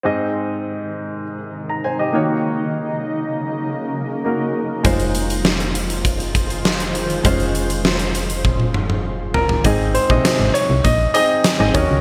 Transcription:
0.03 0.91 G#2 medium
0.03 2.12 C3 medium
0.03 2.13 D#3 medium
0.03 2.12 G#3 medium
0.03 2.10 C4 medium
0.03 4.80 D#4 medium
0.03 2.11 D#4 medium
0.03 1.23 G#4 medium
0.03 1.23 D#5 medium
1.69 1.84 A#5 medium
1.84 1.99 C5 soft
1.84 1.99 G#5 medium
1.99 2.28 G4 soft
1.99 2.28 D#5 medium
2.13 4.82 C#3 medium
2.13 3.00 D#3 medium
2.13 4.82 F#3 medium
2.13 4.20 A#3 medium
2.13 4.82 A#3 medium
2.13 4.20 D#4 medium
2.13 4.21 F#4 medium
2.13 4.21 C#5 medium
4.24 4.85 A#3 soft
4.24 4.83 D#4 soft
4.24 4.85 F#4 soft
4.24 4.85 A#4 soft
4.83 7.21 F1 medium
4.83 7.23 D#3 medium
4.83 7.20 G#3 medium
4.83 9.61 G#3 medium
4.83 7.20 D#4 medium
4.83 7.21 F4 medium
4.83 9.61 F4 medium
4.83 9.61 C5 medium
4.83 7.21 C5 medium
4.83 kick medium
4.83 closed hi-hat medium
5.00 closed hi-hat soft
5.15 closed hi-hat medium
5.30 closed hi-hat medium
5.45 snare loud
5.60 closed hi-hat soft
5.75 closed hi-hat medium
5.90 closed hi-hat medium
6.05 kick medium
6.05 closed hi-hat medium
6.20 closed hi-hat soft
6.35 kick medium
6.35 closed hi-hat medium
6.50 closed hi-hat soft
6.65 snare loud
6.80 closed hi-hat soft
6.95 closed hi-hat medium
7.10 closed hi-hat soft
7.23 9.61 F1 medium
7.23 9.62 C#3 medium
7.23 9.60 G#3 medium
7.23 9.61 C#4 medium
7.23 9.61 F4 medium
7.23 9.61 C5 medium
7.23 kick medium
7.23 closed hi-hat medium
7.40 closed hi-hat soft
7.55 closed hi-hat medium
7.70 closed hi-hat soft
7.85 snare loud
7.99 closed hi-hat soft
8.15 closed hi-hat medium
8.30 closed hi-hat medium
8.45 kick medium
8.45 high tom soft
8.60 high tom soft
8.74 mid tom medium
8.90 mid tom medium
9.34 9.62 A#4 medium
9.34 floor tom medium
9.49 floor tom medium
9.64 9.98 G#1 loud
9.64 10.51 G#2 medium
9.64 10.02 C4 medium
9.64 10.02 D#4 medium
9.64 9.71 G#4 medium
9.64 10.03 G#4 medium
9.64 10.03 D#5 medium
9.64 kick medium
9.64 closed hi-hat medium
9.94 10.51 C5 medium
9.94 closed hi-hat medium
10.09 10.21 A#1 medium
10.09 10.98 C3 medium
10.09 10.98 D#4 medium
10.09 10.98 G#4 medium
10.09 10.98 D#5 medium
10.09 kick medium
10.25 snare loud
10.25 closed hi-hat medium
10.40 10.51 G#1 medium
10.54 10.85 C#5 medium
10.54 closed hi-hat medium
10.70 10.81 C2 medium
10.84 11.07 A#1 medium
10.84 11.13 D#5 medium
10.84 kick medium
10.84 closed hi-hat medium
11.14 11.52 C4 medium
11.14 11.52 D#4 medium
11.14 11.53 G#4 medium
11.14 11.70 D#5 loud
11.14 11.53 D#5 medium
11.14 closed hi-hat medium
11.44 snare medium
11.44 closed hi-hat medium
11.59 11.71 G#1 medium
11.59 11.74 C4 medium
11.59 11.75 D#4 medium
11.59 11.75 G#4 medium
11.59 11.74 D#5 medium
11.74 11.86 D#2 medium
11.74 12.01 D#3 medium
11.74 12.01 C#4 medium
11.74 12.01 F#4 medium
11.74 12.01 A#4 medium
11.74 12.01 C#5 medium
11.74 12.01 D#5 medium
11.74 kick medium
11.74 closed hi-hat medium
11.90 12.01 C#2 medium

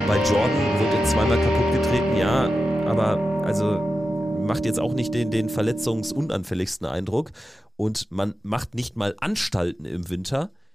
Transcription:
0.00 0.12 G2 medium
0.00 0.13 D#3 medium
0.00 0.13 G3 medium
0.00 0.13 A#3 medium
0.00 0.11 D#4 medium
0.00 0.13 A#4 medium
0.12 0.41 F1 medium
0.12 0.35 G3 soft
0.12 0.36 A#3 soft
0.12 0.35 D#4 medium
0.12 0.35 C5 medium
0.35 0.57 D#3 medium
0.35 0.58 G3 medium
0.35 0.58 A#3 medium
0.35 0.56 D#4 medium
0.35 0.58 A#4 medium
0.57 0.96 G1 medium
0.57 0.80 G3 soft
0.57 0.80 A#3 soft
0.57 0.80 D#4 soft
0.57 0.80 G#4 medium
0.80 1.02 G2 medium
0.80 1.03 D#3 medium
0.80 1.03 G3 medium
0.80 1.03 A#3 medium
0.80 1.01 D#4 medium
0.80 1.22 G4 medium
1.02 1.21 D2 medium
1.02 1.25 G3 soft
1.02 1.26 A#3 soft
1.02 1.25 D#4 soft
1.22 6.19 D#2 medium
1.22 6.20 D#3 medium
1.22 6.24 G3 medium
1.22 2.56 G4 medium
1.29 6.27 A#3 medium
1.29 6.30 D#4 medium

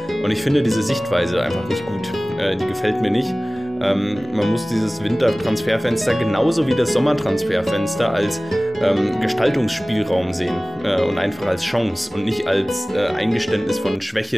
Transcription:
0.00 0.86 E3 medium
0.00 0.35 C#4 medium
0.09 0.63 A3 medium
0.09 0.48 G#4 loud
0.36 0.91 C#4 medium
0.50 0.70 A4 medium
0.65 0.91 A3 medium
0.71 0.89 B4 loud
0.89 2.57 A#2 medium
0.89 1.49 C#5 loud
1.17 1.70 E3 medium
1.46 1.97 F#3 medium
1.50 1.70 B4 loud
1.71 2.28 E3 medium
1.71 2.13 A#4 loud
1.99 2.60 F#3 medium
2.14 2.58 G#4 loud
2.30 2.61 E3 medium
2.60 4.40 B2 medium
2.60 3.96 F#4 medium
2.91 3.55 B3 soft
3.25 3.85 F#3 medium
3.56 4.15 B3 medium
3.86 4.45 F#3 soft
4.16 4.45 B3 soft
4.42 6.05 E3 medium
4.42 5.04 B4 loud
4.74 5.28 G#3 medium
5.01 5.59 E4 medium
5.10 5.28 A4 medium
5.28 5.83 G#3 medium
5.28 5.36 G#4 loud
5.38 5.44 A4 medium
5.45 5.89 G#4 loud
5.60 6.12 E4 medium
5.85 6.11 G#3 medium
5.91 6.01 A4 loud
6.01 6.09 D#5 medium
6.10 7.65 E3 medium
6.10 6.67 C#5 loud
6.36 6.88 A3 soft
6.62 7.14 E4 medium
6.71 6.90 B4 loud
6.87 7.40 A3 medium
6.87 7.27 G#4 loud
7.15 7.67 E4 medium
7.28 7.67 A4 loud
7.41 7.68 A3 medium
7.67 8.48 E3 medium
7.67 8.26 C#5 loud
7.95 8.21 G#3 medium
8.23 8.48 G#3 medium
8.23 8.49 E4 medium
8.28 8.50 B4 loud
8.51 9.42 B2 medium
8.51 8.73 A4 loud
8.75 8.96 G#4 loud
8.81 9.11 A3 medium
8.96 9.43 F#4 loud
9.12 9.41 A3 medium
9.12 9.42 D#4 medium
9.45 11.41 E3 medium
9.45 10.93 E4 loud
9.80 10.47 G#3 medium
10.12 10.78 B3 medium
10.47 11.10 G#3 medium
10.47 10.95 F#4 loud
10.79 11.44 B3 medium
10.98 11.41 G#4 medium
11.12 11.43 G#3 medium
11.42 11.65 E3 medium
11.42 12.04 B4 medium
11.66 11.88 G#3 soft
11.66 12.09 B3 soft
11.90 12.10 G#3 medium
12.10 12.50 G#3 soft
12.10 12.51 B3 medium
12.10 12.30 A4 medium
12.31 12.68 G#4 medium
12.52 12.87 G#3 soft
12.52 12.69 B3 soft
12.68 12.88 B3 medium
12.68 12.88 B4 medium
12.88 13.06 G#3 soft
12.88 13.06 B3 soft
12.88 13.08 A4 medium
13.09 13.28 E3 medium
13.09 13.28 F#4 medium
13.31 13.47 A3 soft
13.31 13.69 C#4 soft
13.31 13.47 G#4 medium
13.48 13.67 A3 medium
13.48 13.67 A4 loud
13.69 13.96 A3 soft
13.69 13.96 C#4 medium
13.69 13.85 B4 medium
13.85 13.96 G#4 medium

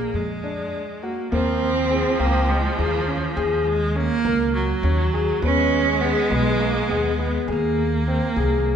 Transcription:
0.00 0.16 A#3 loud
0.00 0.21 G#4 medium
0.14 0.60 F2 medium
0.14 1.04 G#3 medium
0.44 0.80 D4 medium
1.02 1.30 A#3 medium
1.02 1.21 F#4 medium
1.31 2.02 D#2 loud
1.31 3.68 F3 loud
1.31 1.69 A#3 medium
1.31 2.21 C4 loud
1.90 2.09 G#4 medium
2.19 2.66 C#2 medium
2.19 2.50 A#3 loud
2.19 2.56 C4 medium
2.49 2.81 G#3 medium
2.78 3.25 D#2 loud
2.78 3.23 A#3 medium
2.78 2.96 G#4 medium
3.08 3.26 C#4 medium
3.37 4.07 D#2 loud
3.37 3.73 G#4 loud
3.67 3.97 G#3 loud
3.96 4.53 A#3 loud
3.96 4.14 C#4 medium
4.25 4.72 C#2 loud
4.25 4.62 A#4 medium
4.53 5.43 F#3 loud
4.83 5.30 D#2 loud
4.83 5.02 C#4 medium
5.13 5.32 G#4 medium
5.41 6.13 D#2 loud
5.41 7.49 G#3 loud
5.41 5.79 B3 medium
5.41 6.02 C#4 loud
6.01 6.31 B3 loud
6.01 6.20 G#4 medium
6.30 6.77 B1 loud
6.30 6.61 G#3 medium
6.30 6.67 B3 medium
6.60 6.90 A#3 medium
6.89 7.36 D#2 medium
6.89 7.33 B3 medium
6.89 7.08 G#4 medium
7.19 7.37 B3 medium
7.48 8.18 D#2 loud
7.48 8.76 A#3 loud
7.48 7.85 G#4 medium
8.08 8.26 C4 medium
8.36 8.76 C2 loud
8.36 8.73 G#4 medium

